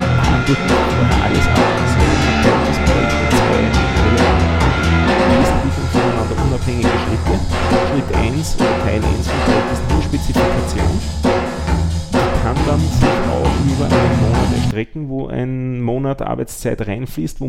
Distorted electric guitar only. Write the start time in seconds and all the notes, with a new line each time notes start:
0.01 E2 B2
0.22 E2 B2
0.34 muted distorted electric guitar stroke
0.57 muted distorted electric guitar stroke
0.66 D3 A3 D4
0.89 E2 B2
1.00 E2 B2
1.12 G2 D3 G3
1.33 E2 B2
1.44 E2 B2
1.55 A2 E3 A3
1.77 E2 B2
1.88 E2 B2
1.98 D3 A3
2.09 D3 A3
2.20 D3 A3
2.31 D3 A3
2.42 A3 E4
2.55 D3 A3
2.77 D3 A3
2.87 C4 G4
3.00 D3 A3
3.08 D3 A3
3.19 D3 A3
3.30 A3 E4 A4
3.52 D3 A3
3.74 C3 G3 C4
3.96 E3 B3 E4
4.29 D3 A3
4.39 E3 B3 E4
4.61 C4 G4
4.73 D3 A3
4.83 E3 B3 E4
5.05 C3 G3 C4
5.27 E3 B3
5.38 D3 A3
12.55 E2 B2
12.68 E2 B2
12.90 E2 B2
13.01 A2 E3
13.13 muted distorted electric guitar stroke
13.23 E2 B2
13.45 D3 A3
13.56 E2 B2
13.66 E2 B2
13.78 E2 B2
13.90 E2 B2
14.01 E2 B2
14.11 E2 B2
14.24 E2 B2
14.34 G2 D3
14.47 E2 B2
14.56 E2 B2